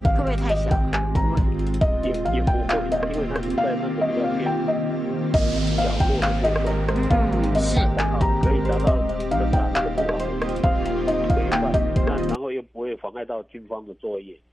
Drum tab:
CC |------------------------------------------------------------------------------------------------|------------------------------------------------------------------------------------------------|------------------------------------------------------------------------------------------------|x-----------------------------------------------------------------------------------------------|
HH |x-----------x-----x-----x-----------x-----------x-----------x-----------x-----------x---x---x---|x-----------x-----x-----x-----------x-----------x-----------x-----------x-----------x---x---x---|------------------------------------------------------------------------------------------------|x-----------x-----x-----x-----------x-----------x-----------x-----------x-----------x---x---x---|
CP |------------------------------------------------x-----------------------------------------------|------------------------------------------------x-----------------------------------------------|------------------------------------------------------------------------------------------------|------------------------------------------------x-----------------------------------------------|
SD |------------------------------------------------------------------------------------------------|------------------------------------------------------------------r-----------------r-----------|------------------------------------------------------------------------------------------------|------------------------------------------------------------------r-----------------r-----------|
BD |o-----------------------------------o-----------------------o-----------o-----------------------|o-----------------------------------o-----------------------------------------------------------|------------------------------------------------------------------------------------------------|o-----------------------------------o-----------------------------------------------------------|

CC |------------------------------------------------------------------------------------------------|------------------------------------------------------------------------------------------------|------------------------------------------------------------------------------------------------|
HH |x-----------x-----x-----x-----------x-----------x-----------x-----------x-----------x---x---x---|x-----------x-----x-----x-----------x-----------x-----------x-----------x-----------x---x---x---|x-----------x-----------x-----------x-----------x-----------x-----------x-----------x--x--x-----|
CP |------------------------------------------------x-----------------------------------------------|------------------------------------------------x-----------------------------------------------|------------------------------------------------x-----------------------------------------------|
SD |------------------------------------------------------------------------------------------------|------------------------------------------------------------------r-----------------r-----------|------------------------------------------------------------------------------r-----------------|
BD |o-----------------------------------o-----------------------o-----------o-----------------------|o-----------------------------------o-----------------------------------------------------------|o-----------------------------------o-----------------------o-----------o-----------------------|